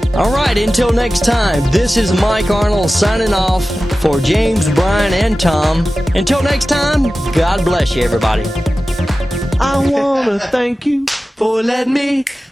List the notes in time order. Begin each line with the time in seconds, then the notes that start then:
Already playing: F4 C5 A5
0.03 F3 F4, kick, closed hi-hat
0.14 F1 F3 F4, closed hi-hat, high bongo
0.24 F1 F3, open hi-hat, ride
0.35 F1 F3 F4, clap, closed hi-hat
0.46 F3, kick, clap, closed hi-hat, high bongo
0.57 F1 F3, closed hi-hat
0.67 F1 F3 F4, open hi-hat, ride, high bongo
0.78 F1 F3 F4, closed hi-hat
0.89 F3, kick, closed hi-hat
1.00 F1 F4, closed hi-hat, high bongo
1.11 F1 F3, open hi-hat, ride
1.21 F#1 F3, high bongo
1.32 F4, kick, clap, closed hi-hat
1.43 A1 F3, closed hi-hat
1.54 A1 F3, open hi-hat, ride, high bongo
1.65 A1 F4, closed hi-hat
1.75 F3 F4, kick, closed hi-hat, high bongo
1.86 F1 F3, closed hi-hat
1.97 F1 F3 F4, open hi-hat, ride
2.08 F2 F3 F4, closed hi-hat, high bongo
2.19 F3, kick, clap, closed hi-hat
2.29 F1 F3 F4, closed hi-hat, high bongo
2.40 F1 F3 F4, open hi-hat, ride
2.51 F1 F3, closed hi-hat
2.62 F3 F4, kick, closed hi-hat, high bongo
2.73 F#1 F3 F4, closed hi-hat
2.83 F2 F3, open hi-hat, ride, high bongo
2.94 F2 F3 F4, closed hi-hat
3.05 F3 F4, kick, clap, closed hi-hat
3.16 F1 F3, closed hi-hat, high bongo
3.27 F1 F4, open hi-hat, ride
3.37 F1 F3, high bongo
3.48 F3, kick, closed hi-hat
3.59 F1 F4, closed hi-hat
3.70 F1 F3, open hi-hat, ride, high bongo
3.80 F1 F3, clap, closed hi-hat
3.91 F4, kick, clap, closed hi-hat, high bongo
4.02 F1 F3, closed hi-hat
4.13 F1 F3, open hi-hat, ride
4.24 F1 D#4 F4, closed hi-hat, high bongo
4.34 F3, kick, closed hi-hat, reverse cymbal
4.45 F1 F3, closed hi-hat, high bongo
4.56 F2 F3, open hi-hat, ride
4.67 F1 F3, closed hi-hat
4.78 F#3, kick, clap, closed hi-hat, high bongo
4.88 F2 D#3, closed hi-hat
4.99 F1 F3, snare, open hi-hat, ride, high bongo
5.10 F1 F#3, snare, closed hi-hat
5.21 F3 F4, kick, closed hi-hat, high bongo
5.32 F1 F3 F4, closed hi-hat
5.42 F1 F3, open hi-hat, ride, high bongo
5.53 F2 F3 F4, closed hi-hat
5.64 F3 F4, kick, clap, closed hi-hat
5.75 F1 F3, closed hi-hat, high bongo
5.85 F1 F3 F4, open hi-hat, ride
5.96 F1 F3 F4, closed hi-hat, high bongo
6.07 F3, kick, closed hi-hat
6.18 F#1 F3 F4, closed hi-hat
6.27 F2 F3 F4 D#5, open hi-hat, ride, high bongo
6.39 F2 F3, closed hi-hat
6.50 F3 F4, kick, clap, closed hi-hat, high bongo
6.61 F1 F3 F4, closed hi-hat
6.72 F1 F3 F4, open hi-hat, ride
6.83 F1 F3, closed hi-hat, high bongo
6.93 F3 F4, kick, closed hi-hat
7.04 F1 F3 F4, closed hi-hat, high bongo
7.15 F1 F3, open hi-hat, ride
7.26 F1 F3 F4, clap, closed hi-hat
7.37 F3, kick, clap, closed hi-hat, high bongo
7.47 F1 F3, closed hi-hat
7.58 F1 F3 F4, open hi-hat, ride, high bongo
7.69 F1 F3 F4, closed hi-hat
7.80 F3, kick, closed hi-hat
7.91 F1 F4, closed hi-hat, high bongo
8.01 F1 F3, open hi-hat, ride
8.12 F#1 F3, closed hi-hat, high bongo
8.23 F4, kick, clap, closed hi-hat
8.34 A1 F3, closed hi-hat
8.45 A1 F3, open hi-hat, ride, high bongo
8.55 A1 F4, closed hi-hat
8.66 F3 D#4, kick, closed hi-hat, high bongo
8.77 F1 F3, closed hi-hat
8.88 F1 F3 F4, open hi-hat, ride
8.98 F2 F3 D#4, closed hi-hat, high bongo
9.09 F3, kick, clap, closed hi-hat
9.20 F1 F3 F4, closed hi-hat, high bongo
9.31 F1 F3 F4, open hi-hat, ride
9.42 F1 F3, closed hi-hat
9.52 F3 F4, kick, closed hi-hat, high bongo
9.63 F#1 F3 F4, closed hi-hat
9.74 F2 F3, open hi-hat, ride, high bongo
9.85 F2 F3 F4, closed hi-hat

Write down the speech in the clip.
All right, until next time, this is Mike Arnold signing off for James, Brian, and Tom. Until next time, God bless you, everybody. I wanna thank you for letting me